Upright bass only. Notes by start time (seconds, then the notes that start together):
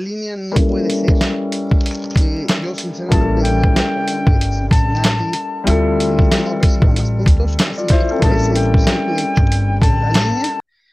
3.12 A1
4.27 G1
4.71 A1
5.67 D2
6.82 A1
7.26 D2
8.22 A1
9.37 G1
9.82 A1